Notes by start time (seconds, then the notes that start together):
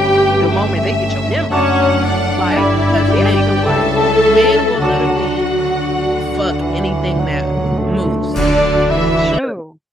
Already playing: G1 G2 A3 C#4 E4 G4 B4 C#5 G5
0.15 A4
0.47 E4 E5
0.82 G3
1.18 C#4
1.50 F#1 F#2 F#3 C#4 D4 C#5 D5 F#5 A5
1.86 A3
2.03 D4 D5
2.20 F#4 A4
2.53 G1 G2 G3 E4 D5 E5 B5
2.58 D5
2.91 G3
3.08 G4 G5
3.28 E4 B4
3.64 C#2 C#3 G3 E4 A4 E5 A5
4.04 G3
4.42 E4 A4
4.78 D2 D3 F#3 D4 F#4 D5 F#5 A5
4.97 D3
5.05 D3
5.15 D3
5.22 D3
5.38 D3
5.47 D3
5.53 D3
5.60 D3 A4
5.71 D3
5.80 D3
5.89 D3
6.00 D3 F#4
6.05 D3
6.12 D3
6.23 D3
6.30 D3
6.39 D3 D5
6.48 D3
6.57 D3 E3
6.65 D3
6.75 D3
6.79 F#4
6.91 D3
7.00 D3
7.07 D3
7.16 D3 F#3 A4
7.24 D3
7.31 D3
7.40 D3
7.48 D3
7.57 D3 F#3
7.64 D3
7.72 D3
7.78 D3 A3
7.89 D3
7.98 D3 D4
8.06 D3
8.13 D3
8.22 D3
8.34 D2 D3 D4 F#4 A4 D5, concert bass drum, crash
8.74 D4
8.90 E3 E4 E5